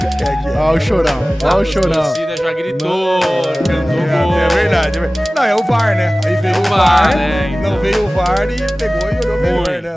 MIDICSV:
0, 0, Header, 1, 5, 480
1, 0, Start_track
1, 0, Tempo, 428571
1, 251, Time_signature, 4, 2, 24, 8
1, 10828, End_track
2, 0, Start_track
2, 0, Title_t, "Flute"
2, 0, Program_c, 0, 73
2, 0, Note_on_c, 0, 78, 89
2, 208, Note_off_c, 0, 78, 0
2, 251, Note_on_c, 0, 80, 99
2, 440, Note_off_c, 0, 80, 0
2, 489, Note_on_c, 0, 73, 80
2, 679, Note_off_c, 0, 73, 0
2, 730, Note_on_c, 0, 75, 83
2, 920, Note_off_c, 0, 75, 0
2, 968, Note_on_c, 0, 71, 81
2, 1308, Note_off_c, 0, 71, 0
2, 1330, Note_on_c, 0, 73, 72
2, 1520, Note_off_c, 0, 73, 0
2, 1571, Note_on_c, 0, 71, 76
2, 1909, Note_off_c, 0, 71, 0
2, 1930, Note_on_c, 0, 73, 77
2, 2119, Note_off_c, 0, 73, 0
2, 2170, Note_on_c, 0, 75, 95
2, 2622, Note_off_c, 0, 75, 0
2, 2651, Note_on_c, 0, 71, 81
2, 3081, Note_off_c, 0, 71, 0
2, 3369, Note_on_c, 0, 73, 75
2, 3559, Note_off_c, 0, 73, 0
2, 3611, Note_on_c, 0, 75, 98
2, 3800, Note_off_c, 0, 75, 0
2, 3852, Note_on_c, 0, 75, 74
2, 4041, Note_off_c, 0, 75, 0
2, 4093, Note_on_c, 0, 73, 86
2, 4281, Note_off_c, 0, 73, 0
2, 4332, Note_on_c, 0, 75, 79
2, 4521, Note_off_c, 0, 75, 0
2, 4571, Note_on_c, 0, 76, 89
2, 4760, Note_off_c, 0, 76, 0
2, 4810, Note_on_c, 0, 73, 97
2, 5149, Note_off_c, 0, 73, 0
2, 5170, Note_on_c, 0, 75, 78
2, 5359, Note_off_c, 0, 75, 0
2, 5409, Note_on_c, 0, 73, 78
2, 5748, Note_off_c, 0, 73, 0
2, 5772, Note_on_c, 0, 75, 92
2, 5961, Note_off_c, 0, 75, 0
2, 6012, Note_on_c, 0, 78, 87
2, 6462, Note_off_c, 0, 78, 0
2, 6492, Note_on_c, 0, 76, 89
2, 6942, Note_off_c, 0, 76, 0
2, 6970, Note_on_c, 0, 75, 91
2, 7160, Note_off_c, 0, 75, 0
2, 7210, Note_on_c, 0, 78, 89
2, 7887, Note_off_c, 0, 78, 0
2, 7931, Note_on_c, 0, 80, 96
2, 8120, Note_off_c, 0, 80, 0
2, 8169, Note_on_c, 0, 73, 82
2, 8359, Note_off_c, 0, 73, 0
2, 8411, Note_on_c, 0, 75, 82
2, 8600, Note_off_c, 0, 75, 0
2, 8649, Note_on_c, 0, 71, 77
2, 8988, Note_off_c, 0, 71, 0
2, 9010, Note_on_c, 0, 73, 72
2, 9200, Note_off_c, 0, 73, 0
2, 9252, Note_on_c, 0, 71, 75
2, 9590, Note_off_c, 0, 71, 0
2, 9611, Note_on_c, 0, 73, 82
2, 9800, Note_off_c, 0, 73, 0
2, 9849, Note_on_c, 0, 75, 96
2, 10301, Note_off_c, 0, 75, 0
2, 10331, Note_on_c, 0, 71, 83
2, 10725, Note_off_c, 0, 71, 0
2, 10828, End_track
3, 0, Start_track
3, 0, Title_t, "Grand piano"
3, 0, Program_c, 1, 0
3, 4034, Note_on_c, 1, 52, 67
3, 4070, Note_on_c, 1, 56, 62
3, 4107, Note_on_c, 1, 61, 66
3, 4144, Note_on_c, 1, 51, 81
3, 4313, Control_c, 1, 64, 127
3, 7857, Note_off_c, 1, 52, 0
3, 7875, Note_off_c, 1, 56, 0
3, 7879, Note_on_c, 1, 54, 71
3, 7894, Note_off_c, 1, 61, 0
3, 7912, Note_off_c, 1, 51, 0
3, 7915, Note_on_c, 1, 56, 59
3, 7947, Control_c, 1, 64, 0
3, 7950, Note_on_c, 1, 59, 65
3, 7987, Note_on_c, 1, 63, 73
3, 8159, Control_c, 1, 64, 127
3, 10828, Note_off_c, 1, 54, 0
3, 10828, Note_off_c, 1, 56, 0
3, 10828, Note_off_c, 1, 59, 0
3, 10828, Note_off_c, 1, 63, 0
3, 10828, End_track
4, 0, Start_track
4, 0, Title_t, "808-style bass"
4, 0, Program_c, 2, 38
4, 10, Note_on_c, 2, 37, 99
4, 240, Note_off_c, 2, 37, 0
4, 248, Note_on_c, 2, 32, 103
4, 488, Note_on_c, 2, 35, 104
4, 505, Note_off_c, 2, 32, 0
4, 603, Note_off_c, 2, 35, 0
4, 609, Note_on_c, 2, 30, 109
4, 850, Note_on_c, 2, 44, 98
4, 867, Note_off_c, 2, 30, 0
4, 964, Note_off_c, 2, 44, 0
4, 970, Note_on_c, 2, 32, 106
4, 1330, Note_on_c, 2, 51, 98
4, 1347, Note_off_c, 2, 32, 0
4, 1444, Note_off_c, 2, 51, 0
4, 1451, Note_on_c, 2, 32, 104
4, 2142, Note_off_c, 2, 32, 0
4, 4092, Note_on_c, 2, 37, 109
4, 4331, Note_on_c, 2, 49, 101
4, 4348, Note_off_c, 2, 37, 0
4, 4445, Note_off_c, 2, 49, 0
4, 4451, Note_on_c, 2, 49, 108
4, 4691, Note_on_c, 2, 39, 96
4, 4708, Note_off_c, 2, 49, 0
4, 4805, Note_off_c, 2, 39, 0
4, 4811, Note_on_c, 2, 37, 106
4, 5171, Note_on_c, 2, 44, 101
4, 5188, Note_off_c, 2, 37, 0
4, 5285, Note_off_c, 2, 44, 0
4, 5291, Note_on_c, 2, 35, 103
4, 5867, Note_off_c, 2, 35, 0
4, 6370, Note_on_c, 2, 44, 105
4, 7525, Note_off_c, 2, 44, 0
4, 7570, Note_on_c, 2, 37, 99
4, 7682, Note_off_c, 2, 37, 0
4, 7689, Note_on_c, 2, 37, 97
4, 7920, Note_off_c, 2, 37, 0
4, 7929, Note_on_c, 2, 32, 102
4, 8169, Note_on_c, 2, 35, 99
4, 8186, Note_off_c, 2, 32, 0
4, 8284, Note_off_c, 2, 35, 0
4, 8289, Note_on_c, 2, 30, 107
4, 8528, Note_on_c, 2, 44, 99
4, 8545, Note_off_c, 2, 30, 0
4, 8643, Note_off_c, 2, 44, 0
4, 8649, Note_on_c, 2, 32, 108
4, 9010, Note_on_c, 2, 51, 100
4, 9026, Note_off_c, 2, 32, 0
4, 9124, Note_off_c, 2, 51, 0
4, 9130, Note_on_c, 2, 32, 103
4, 10167, Note_off_c, 2, 32, 0
4, 10210, Note_on_c, 2, 32, 106
4, 10556, Note_off_c, 2, 32, 0
4, 10571, Note_on_c, 2, 32, 107
4, 10828, Note_off_c, 2, 32, 0
4, 10828, End_track
5, 0, Start_track
5, 0, Title_t, "Drums"
5, 9, Note_on_c, 9, 42, 79
5, 121, Note_off_c, 9, 42, 0
5, 131, Note_on_c, 9, 42, 73
5, 211, Note_off_c, 9, 42, 0
5, 211, Note_on_c, 9, 42, 75
5, 291, Note_off_c, 9, 42, 0
5, 291, Note_on_c, 9, 42, 71
5, 403, Note_off_c, 9, 42, 0
5, 1210, Note_on_c, 9, 39, 113
5, 1211, Note_on_c, 9, 42, 78
5, 1322, Note_off_c, 9, 39, 0
5, 1323, Note_off_c, 9, 42, 0
5, 1571, Note_on_c, 9, 42, 81
5, 1683, Note_off_c, 9, 42, 0
5, 1691, Note_on_c, 9, 42, 76
5, 1803, Note_off_c, 9, 42, 0
5, 1929, Note_on_c, 9, 42, 73
5, 2041, Note_off_c, 9, 42, 0
5, 2048, Note_on_c, 9, 42, 92
5, 2160, Note_off_c, 9, 42, 0
5, 2172, Note_on_c, 9, 42, 77
5, 2284, Note_off_c, 9, 42, 0
5, 2411, Note_on_c, 9, 42, 81
5, 2523, Note_off_c, 9, 42, 0
5, 2653, Note_on_c, 9, 42, 68
5, 2765, Note_off_c, 9, 42, 0
5, 3133, Note_on_c, 9, 42, 79
5, 3245, Note_off_c, 9, 42, 0
5, 3611, Note_on_c, 9, 39, 115
5, 3723, Note_off_c, 9, 39, 0
5, 3850, Note_on_c, 9, 42, 80
5, 3962, Note_off_c, 9, 42, 0
5, 3972, Note_on_c, 9, 42, 52
5, 4084, Note_off_c, 9, 42, 0
5, 4092, Note_on_c, 9, 42, 84
5, 4204, Note_off_c, 9, 42, 0
5, 5051, Note_on_c, 9, 39, 113
5, 5052, Note_on_c, 9, 42, 80
5, 5163, Note_off_c, 9, 39, 0
5, 5164, Note_off_c, 9, 42, 0
5, 5411, Note_on_c, 9, 42, 81
5, 5523, Note_off_c, 9, 42, 0
5, 5530, Note_on_c, 9, 42, 78
5, 5642, Note_off_c, 9, 42, 0
5, 5769, Note_on_c, 9, 42, 75
5, 5881, Note_off_c, 9, 42, 0
5, 5887, Note_on_c, 9, 42, 93
5, 5999, Note_off_c, 9, 42, 0
5, 6010, Note_on_c, 9, 42, 77
5, 6122, Note_off_c, 9, 42, 0
5, 6250, Note_on_c, 9, 42, 79
5, 6362, Note_off_c, 9, 42, 0
5, 6491, Note_on_c, 9, 42, 67
5, 6603, Note_off_c, 9, 42, 0
5, 6972, Note_on_c, 9, 42, 77
5, 7084, Note_off_c, 9, 42, 0
5, 7330, Note_on_c, 9, 39, 69
5, 7442, Note_off_c, 9, 39, 0
5, 7451, Note_on_c, 9, 39, 117
5, 7563, Note_off_c, 9, 39, 0
5, 7688, Note_on_c, 9, 42, 81
5, 7800, Note_off_c, 9, 42, 0
5, 7811, Note_on_c, 9, 42, 71
5, 7891, Note_off_c, 9, 42, 0
5, 7891, Note_on_c, 9, 42, 73
5, 7969, Note_off_c, 9, 42, 0
5, 7969, Note_on_c, 9, 42, 71
5, 8081, Note_off_c, 9, 42, 0
5, 8890, Note_on_c, 9, 39, 112
5, 8891, Note_on_c, 9, 42, 81
5, 9002, Note_off_c, 9, 39, 0
5, 9003, Note_off_c, 9, 42, 0
5, 9251, Note_on_c, 9, 42, 81
5, 9363, Note_off_c, 9, 42, 0
5, 9370, Note_on_c, 9, 42, 76
5, 9482, Note_off_c, 9, 42, 0
5, 9609, Note_on_c, 9, 42, 74
5, 9721, Note_off_c, 9, 42, 0
5, 9727, Note_on_c, 9, 42, 94
5, 9839, Note_off_c, 9, 42, 0
5, 9850, Note_on_c, 9, 42, 79
5, 9962, Note_off_c, 9, 42, 0
5, 10090, Note_on_c, 9, 42, 78
5, 10202, Note_off_c, 9, 42, 0
5, 10330, Note_on_c, 9, 42, 65
5, 10442, Note_off_c, 9, 42, 0
5, 10828, End_track
0, 0, End_of_file